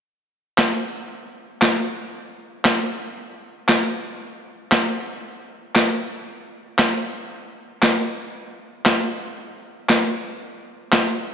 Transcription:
0.58 snare medium
0.58 clap loud
1.62 snare medium
1.62 clap loud
2.65 snare medium
2.65 clap loud
3.69 snare medium
3.69 clap loud
4.72 snare medium
4.72 clap loud
5.76 snare medium
5.76 clap loud
6.79 snare medium
6.79 clap loud
7.83 snare medium
7.83 clap loud
8.86 snare medium
8.86 clap loud
9.89 snare medium
9.89 clap loud
10.93 snare medium
10.93 clap loud

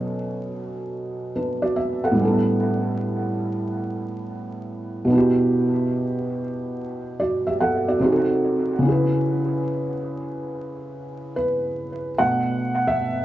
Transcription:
0.00 2.11 B2 medium
0.00 2.13 F#3 medium
0.00 1.31 C#4 medium
0.00 1.33 D4 medium
0.00 1.34 A4 medium
1.36 1.61 D4 soft
1.36 1.61 B4 medium
1.62 1.76 F#4 medium
1.62 1.76 D5 medium
1.76 2.02 E5 medium
2.04 2.23 A4 medium
2.04 2.44 F#5 medium
2.11 5.03 A2 medium
2.11 5.04 G3 medium
2.18 5.06 B3 medium
2.18 2.28 C#4 soft
2.25 5.08 D4 medium
2.25 5.09 A4 medium
5.05 7.95 B2 medium
5.05 7.97 B3 medium
5.10 7.98 D4 medium
5.10 7.99 E4 medium
5.15 7.17 F#4 medium
5.15 7.18 G4 medium
7.20 7.45 F#4 medium
7.20 7.45 D5 medium
7.47 7.60 G4 medium
7.47 7.60 E5 medium
7.60 7.87 A4 medium
7.60 7.86 F#5 medium
7.88 8.03 F#4 soft
7.88 8.27 D5 medium
7.99 8.84 C3 medium
7.99 8.85 C4 medium
7.99 8.85 D#4 medium
8.04 8.86 F#4 medium
8.04 8.12 G#4 medium
8.12 8.90 A4 medium
8.79 12.11 C#3 medium
8.79 12.13 C#4 medium
8.85 12.15 E4 medium
8.85 12.16 G#4 medium
8.92 11.35 B4 medium
11.36 12.22 B4 medium
12.19 13.24 B2 medium
12.19 13.24 A3 medium
12.19 13.24 D4 medium
12.19 12.89 F#5 loud
12.87 13.24 E5 loud

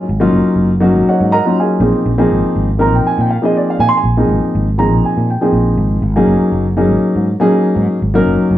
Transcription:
0.00 0.31 G#4 medium
0.00 0.31 C#5 medium
0.00 0.31 D#5 medium
0.00 0.30 G#5 medium
0.09 0.27 G#1 medium
0.20 0.69 F#3 medium
0.20 0.69 A#3 medium
0.20 0.70 C#4 medium
0.20 0.70 D#4 medium
0.20 0.70 F4 loud
0.33 0.43 F#1 medium
0.56 0.95 F#1 medium
0.80 1.30 F#3 medium
0.80 1.30 A#3 medium
0.80 1.30 C#4 medium
0.80 1.31 D#4 medium
0.80 1.08 F#4 medium
0.95 1.03 G#1 medium
1.09 1.32 F#4 medium
1.09 1.32 C#5 medium
1.09 1.31 D#5 medium
1.09 1.31 F#5 medium
1.21 1.40 G#2 medium
1.32 1.57 A#4 medium
1.32 1.56 D#5 medium
1.32 1.57 F#5 medium
1.32 1.56 A#5 loud
1.45 1.81 F#3 medium
1.45 1.79 A#3 medium
1.45 1.82 C#4 medium
1.45 1.80 D#4 medium
1.45 1.82 F4 medium
1.60 1.80 G#4 medium
1.60 2.29 D#5 medium
1.60 2.29 F5 medium
1.60 2.29 G#5 medium
1.80 1.91 A#1 loud
1.80 2.11 F3 medium
1.80 2.11 A#3 medium
1.80 2.12 C4 medium
1.80 2.12 D#4 medium
1.80 2.12 G#4 medium
2.06 2.25 A#1 medium
2.18 2.68 F3 loud
2.18 2.68 A#3 medium
2.18 2.68 C4 medium
2.18 2.68 D#4 medium
2.18 2.68 G#4 loud
2.31 2.42 G#1 medium
2.45 muted fretless electric bass stroke soft
2.56 2.94 G#1 medium
2.78 3.28 F3 medium
2.78 3.29 A#3 medium
2.78 3.29 C4 medium
2.78 3.29 D#4 medium
2.78 3.29 A#4 medium
2.78 2.94 A#5 medium
2.94 3.02 A#1 medium
2.94 3.06 G5 medium
3.05 3.20 G#5 medium
3.05 muted fretless electric bass stroke soft
3.18 3.38 A#2 medium
3.18 3.31 G5 medium
3.30 3.44 F5 medium
3.42 4.01 F3 medium
3.42 4.00 A#3 medium
3.42 4.01 C4 medium
3.42 4.01 D#4 medium
3.42 4.01 G#4 medium
3.42 3.55 D#5 medium
3.57 3.69 D5 medium
3.70 3.80 F5 medium
3.80 3.90 A#2 loud
3.80 3.88 G#5 loud
3.89 3.97 C6 loud
3.97 4.43 G#5 medium
4.04 4.23 A#1 medium
4.17 4.67 F3 medium
4.17 4.66 A#3 medium
4.17 4.67 C4 medium
4.17 4.67 D#4 medium
4.17 4.67 G#4 medium
4.29 4.39 G#1 medium
4.44 muted fretless electric bass stroke soft
4.55 4.92 G#1 medium
4.78 5.27 F3 medium
4.78 5.28 A#3 medium
4.78 5.28 C4 medium
4.78 5.28 D#4 medium
4.78 5.28 G#4 medium
4.78 5.03 A#5 medium
4.92 5.01 A#1 medium
5.05 5.29 G#5 medium
5.17 5.36 A#2 medium
5.30 5.54 G5 medium
5.41 5.99 F3 medium
5.41 5.99 A#3 medium
5.41 5.99 C4 medium
5.41 6.00 D#4 medium
5.41 5.99 G#4 medium
5.53 5.75 A#1 medium
5.77 6.00 G#1 loud
6.02 6.21 G#1 medium
6.16 6.65 F#3 medium
6.16 6.65 A#3 medium
6.16 6.65 C#4 medium
6.16 6.65 D#4 medium
6.16 6.65 G#4 loud
6.27 6.38 F#1 loud
6.41 muted fretless electric bass stroke soft
6.52 6.90 F#1 medium
6.77 7.26 F#3 medium
6.77 7.26 A#3 medium
6.77 7.26 C#4 medium
6.77 7.26 D#4 medium
6.77 7.26 G#4 medium
6.90 6.99 G#1 medium
7.02 muted fretless electric bass stroke soft
7.16 7.34 G#2 medium
7.40 7.97 F#3 medium
7.40 7.97 A#3 medium
7.40 7.98 C#4 medium
7.40 7.98 D#4 medium
7.40 7.98 G#4 loud
7.76 7.87 G#2 medium
8.02 8.20 G#1 medium
8.14 8.58 F#3 loud
8.14 8.58 A#3 medium
8.14 8.58 C#4 medium
8.14 8.58 D#4 medium
8.14 8.58 A#4 loud
8.26 8.36 F#1 loud
8.41 muted fretless electric bass stroke soft
8.51 8.58 F#1 medium

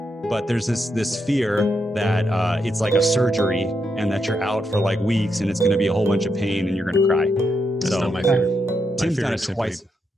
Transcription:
0.00 1.97 E3 medium
0.00 1.11 B3 soft
0.00 1.07 G#5 medium
0.23 1.97 G#4 soft
0.68 1.97 B2 soft
1.12 1.98 B4 soft
1.12 1.53 D5 medium
1.57 2.00 G#3 soft
1.57 1.77 G#4 medium
1.57 1.99 C5 medium
2.01 4.67 A2 medium
2.01 2.87 A4 medium
2.47 4.22 E3 soft
2.85 2.92 C5 soft
2.92 3.82 E4 soft
2.92 3.38 B4 medium
3.38 4.27 C4 soft
3.38 4.23 C5 medium
3.83 4.69 E4 soft
4.28 4.70 C4 soft
4.28 4.68 A4 medium
4.72 7.33 A2 medium
4.72 5.63 C5 medium
5.16 6.89 F3 soft
5.60 6.48 A3 soft
5.60 6.01 B4 medium
6.04 6.91 G3 soft
6.04 6.89 A4 medium
6.49 7.34 A3 soft
6.92 7.35 G3 soft
6.92 7.38 G4 medium
7.36 9.09 B2 medium
7.36 8.28 A4 medium
7.81 9.09 F#3 soft
8.24 9.09 D#4 medium
8.24 8.69 B4 medium
8.68 9.09 A3 soft
8.68 9.09 C#5 medium

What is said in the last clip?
But there's this this fear that uh, it's like a surgery and that you're out for like weeks and it's going to be a whole bunch of pain and you're going to cry. That's so, not my fear. My Tim's fear done it twice.